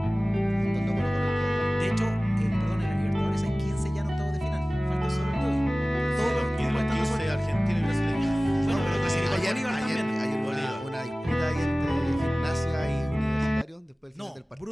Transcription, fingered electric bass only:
0.05 0.63 A1 medium
0.68 0.96 A1 medium
0.99 1.57 G1 medium
1.61 1.90 G1 medium
1.92 2.50 A1 medium
2.54 2.83 A1 medium
2.85 3.43 G1 medium
3.48 3.77 C#2 medium
3.78 4.37 D2 medium
4.41 4.70 D2 medium
4.73 5.31 C#2 medium
5.35 5.64 C#2 medium
5.66 6.24 D2 medium
6.29 6.57 D2 medium
6.60 7.18 C#2 medium
7.22 7.51 G1 medium
7.53 8.11 A1 medium
8.15 8.44 A1 medium
8.46 9.04 G1 medium
9.08 9.37 G1 medium
11.26 11.84 E1 medium
11.89 12.18 E1 medium
12.20 12.78 E1 medium
12.82 13.11 C#2 medium
13.13 13.62 D2 medium

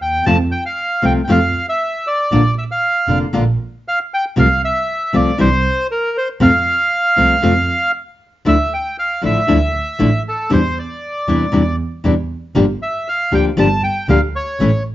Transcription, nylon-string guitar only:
0.26 0.36 C3 medium
0.26 0.36 F3 medium
0.26 0.36 A3 medium
0.26 0.36 C4 medium
0.26 0.36 F4 medium
1.02 1.20 C3 medium
1.02 1.20 F3 medium
1.02 1.20 A3 medium
1.02 1.20 C4 medium
1.02 1.21 F4 medium
1.28 1.38 C3 medium
1.28 1.38 F3 medium
1.28 1.38 A3 medium
1.28 1.38 C4 medium
1.28 1.39 F4 medium
2.32 2.41 D3 medium
2.32 2.41 A#3 medium
2.32 2.41 D4 medium
2.32 2.41 F4 medium
3.08 3.25 D3 medium
3.08 3.26 A#3 medium
3.08 3.26 D4 medium
3.08 3.26 F4 medium
3.33 3.43 D3 medium
3.33 3.43 A#3 medium
3.33 3.43 D4 medium
3.33 3.43 F4 medium
4.36 4.45 C3 medium
4.36 4.46 F3 medium
4.36 4.46 A3 medium
4.36 4.46 C4 medium
4.36 4.46 F4 medium
5.13 5.30 C3 medium
5.13 5.30 F3 medium
5.13 5.31 A3 medium
5.13 5.31 C4 medium
5.13 5.31 F4 medium
5.38 5.47 C3 medium
5.38 5.48 E3 medium
5.38 5.48 G3 medium
5.38 5.48 D4 medium
5.38 5.48 E4 medium
6.40 6.50 C3 medium
6.40 6.50 F3 medium
6.40 6.50 A3 medium
6.40 6.50 C4 medium
6.40 6.50 F4 medium
7.16 7.34 C3 medium
7.16 7.34 F3 medium
7.16 7.34 A3 soft
7.16 7.35 C4 medium
7.16 7.35 F4 medium
7.42 7.52 C3 medium
7.42 7.52 F3 medium
7.42 7.52 A3 medium
7.42 7.52 C4 medium
7.42 7.53 F4 medium
8.45 8.55 D3 medium
8.45 8.55 F3 medium
8.45 8.55 A3 medium
8.45 8.55 D4 medium
8.45 8.55 E4 medium
9.22 9.39 D3 soft
9.22 9.40 F3 medium
9.22 9.40 A3 soft
9.22 9.40 D4 medium
9.22 9.40 E4 medium
9.47 9.57 D3 medium
9.47 9.57 F3 medium
9.47 9.58 A3 medium
9.47 9.58 D4 medium
9.47 9.58 E4 medium
9.99 10.08 D3 medium
9.99 10.08 F3 medium
9.99 10.09 A3 medium
9.99 10.09 D4 medium
9.99 10.09 E4 medium
10.50 10.59 C3 medium
10.50 10.60 E3 medium
10.50 10.60 G3 medium
10.50 10.60 D4 medium
10.50 10.60 E4 medium
11.28 11.45 C3 soft
11.28 11.45 E3 medium
11.28 11.45 G3 medium
11.28 11.45 D4 medium
11.28 11.45 E4 medium
11.52 11.62 C3 medium
11.52 11.62 E3 medium
11.52 11.62 G3 medium
11.52 11.62 D4 medium
11.52 11.63 E4 medium
12.04 12.13 C3 medium
12.04 12.13 E3 medium
12.04 12.14 G3 medium
12.04 12.14 D4 medium
12.04 12.14 E4 medium
12.55 12.64 D3 medium
12.55 12.64 F3 medium
12.55 12.65 A#3 medium
12.55 12.65 D4 medium
12.55 12.65 G4 medium
13.32 13.49 D3 soft
13.32 13.49 F3 medium
13.32 13.49 A#3 medium
13.32 13.50 D4 medium
13.32 13.50 G4 medium
13.57 13.67 D3 medium
13.57 13.67 F3 medium
13.57 13.67 A#3 medium
13.57 13.67 D4 medium
13.57 13.67 G4 medium
14.08 14.18 D3 medium
14.08 14.18 F3 medium
14.08 14.18 A#3 medium
14.08 14.18 D4 medium
14.08 14.19 G4 medium
14.60 14.69 E3 medium
14.60 14.70 A3 medium
14.60 14.70 C#4 medium
14.60 14.70 E4 medium

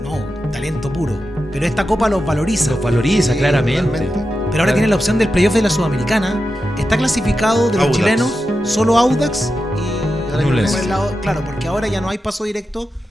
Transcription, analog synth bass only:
0.13 0.31 G#2 medium
0.44 0.62 D#3 loud
0.75 0.93 B2 medium
1.06 1.34 G#2 medium
1.37 1.55 D#3 loud
1.68 1.79 B2 medium
1.99 2.26 G#3 medium
2.29 2.48 G#2 medium
2.60 2.79 D#3 loud
2.91 3.10 B2 medium
3.22 3.50 G#2 medium
3.53 3.72 D#3 loud
3.84 3.95 B2 medium
4.15 4.43 G#3 medium
4.46 4.65 G#2 medium
4.77 4.96 D#3 loud
5.08 5.26 B2 medium
5.39 5.67 G#2 medium
5.70 5.88 D#3 loud
6.01 6.12 B2 medium
6.32 6.59 G#3 medium
6.62 6.81 G#2 medium
6.93 7.12 D#3 loud
7.24 7.43 B2 medium
7.55 7.83 G#2 medium
7.86 8.05 D#3 loud
8.17 8.28 B2 medium
8.48 8.76 G#3 medium
8.79 8.98 G#2 medium
9.10 9.29 D#3 loud
9.41 9.59 B2 medium
9.72 10.00 G#2 medium
10.03 10.21 D#3 loud
10.34 10.45 B2 medium
10.64 10.92 G#3 medium
10.95 11.14 G#2 medium
11.26 11.45 D#3 loud
11.57 11.76 B2 medium
11.88 12.12 G#2 medium

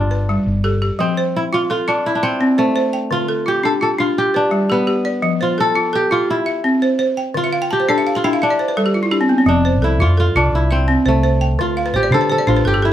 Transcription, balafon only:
0.00 0.11 G4 medium
0.11 0.64 B4 medium
0.29 0.64 G3 medium
0.64 0.81 G4 medium
0.64 1.17 A4 medium
0.82 1.17 G4 medium
0.99 1.34 F3 medium
1.17 1.70 C5 medium
1.53 1.86 F4 medium
1.70 2.23 A4 medium
1.88 2.05 F4 medium
2.23 2.76 E5 medium
2.41 2.76 C4 medium
2.58 2.74 C5 medium
2.76 3.29 C5 medium
2.93 3.29 G5 medium
3.11 3.46 D3 medium
3.29 3.81 A4 medium
3.46 3.80 F4 medium
3.63 3.97 D4 medium
3.81 4.34 F4 medium
3.99 4.16 D4 medium
4.34 4.87 B4 medium
4.51 4.87 G3 medium
4.70 4.86 G4 medium
4.87 5.23 G4 medium
5.05 5.40 D5 medium
5.22 5.58 F3 medium
5.41 5.93 C5 medium
5.58 5.92 A4 medium
5.76 6.10 F4 medium
5.93 6.46 A4 medium
6.11 6.29 F4 medium
6.46 6.99 E5 medium
6.64 6.99 C4 medium
6.82 6.98 C5 medium
6.99 7.34 C5 medium
7.17 7.52 G5 medium
7.34 7.70 D3 medium
7.44 7.60 E5 medium
7.53 7.69 F5 medium
7.62 7.78 G5 medium
7.71 7.87 A5 medium
7.80 7.96 C5 medium
7.89 8.23 D4 medium
7.89 8.04 D5 medium
7.98 8.13 E5 medium
8.07 8.22 F5 medium
8.15 8.31 A5 medium
8.24 8.41 D4 medium
8.24 8.40 G5 medium
8.33 8.49 F5 medium
8.42 8.58 E5 medium
8.50 8.66 D5 medium
8.59 8.75 C5 medium
8.68 8.84 B4 medium
8.77 9.12 G3 medium
8.77 8.93 A4 medium
8.86 9.02 G4 medium
8.94 9.10 F4 medium
9.03 9.19 E4 medium
9.11 9.28 D4 medium
9.11 9.47 G4 medium
9.21 9.37 C4 medium
9.29 9.45 B3 medium
9.38 9.54 C4 medium
9.46 9.82 F3 medium
9.65 10.17 C5 medium
9.82 10.16 A4 medium
10.00 10.35 F4 medium
10.17 10.70 A4 medium
10.36 10.53 F4 medium
10.71 11.23 E5 medium
10.88 11.23 C4 medium
11.06 11.22 C5 medium
11.23 11.59 C5 medium
11.41 11.76 G5 medium
11.59 11.94 D3 medium
11.77 11.93 F5 medium
11.86 12.02 B4 medium
11.94 12.10 C5 medium
12.03 12.19 D5 medium
12.12 12.46 D4 medium
12.12 12.28 C5 medium
12.21 12.37 B4 medium
12.30 12.46 C5 medium
12.38 12.55 D5 medium
12.47 12.65 D4 medium
12.47 12.63 C5 medium
12.56 12.73 B4 medium
12.65 12.81 A4 medium
12.74 12.90 G4 medium
12.82 12.93 A4 medium

